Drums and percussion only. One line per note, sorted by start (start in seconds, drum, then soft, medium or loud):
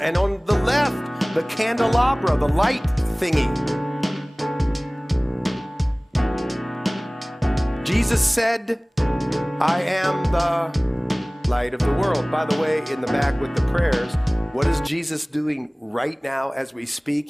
0.15 kick medium
0.15 closed hi-hat medium
0.50 kick loud
0.50 closed hi-hat medium
0.73 closed hi-hat soft
0.85 closed hi-hat medium
1.21 snare loud
1.21 closed hi-hat loud
1.57 closed hi-hat medium
1.78 closed hi-hat medium
1.93 kick medium
1.93 closed hi-hat loud
2.27 kick loud
2.27 closed hi-hat medium
2.49 kick loud
2.63 snare loud
2.63 closed hi-hat medium
2.84 kick loud
2.97 kick medium
2.97 closed hi-hat medium
3.33 kick loud
3.33 closed hi-hat medium
3.56 closed hi-hat soft
3.67 closed hi-hat medium
4.03 snare loud
4.03 closed hi-hat loud
4.39 closed hi-hat medium
4.60 kick loud
4.60 closed hi-hat medium
4.75 closed hi-hat loud
5.09 kick loud
5.09 closed hi-hat medium
5.45 snare loud
5.45 closed hi-hat medium
5.80 kick medium
5.80 closed hi-hat medium
6.15 kick loud
6.15 closed hi-hat medium
6.38 closed hi-hat soft
6.50 closed hi-hat medium
6.86 snare loud
6.86 closed hi-hat loud
7.22 closed hi-hat medium
7.42 kick loud
7.42 closed hi-hat medium
7.57 kick medium
7.57 closed hi-hat loud
7.92 kick loud
7.92 snare soft
7.92 closed hi-hat medium
8.13 kick loud
8.97 kick loud
8.97 closed hi-hat medium
9.20 closed hi-hat soft
9.32 closed hi-hat medium
9.68 snare loud
9.68 closed hi-hat loud
10.04 closed hi-hat medium
10.25 kick loud
10.25 closed hi-hat medium
10.40 closed hi-hat loud
10.74 kick medium
10.74 closed hi-hat medium
11.10 snare loud
11.10 closed hi-hat medium
11.44 kick medium
11.44 closed hi-hat medium
11.80 kick loud
11.80 closed hi-hat medium
12.03 closed hi-hat soft
12.15 closed hi-hat medium
12.51 snare loud
12.51 closed hi-hat loud
12.86 closed hi-hat medium
13.07 closed hi-hat medium
13.22 kick medium
13.22 closed hi-hat loud
13.57 kick loud
13.57 closed hi-hat medium
13.78 kick loud
13.92 snare loud
13.92 closed hi-hat medium
14.14 kick loud
14.27 kick medium
14.27 closed hi-hat medium
14.62 kick loud
14.62 closed hi-hat medium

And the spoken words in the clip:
And on the left, the candelabra, the light thingy. Jesus said, I am the light of the world. By the way, in the back with the prayers, what is Jesus doing right now as we speak?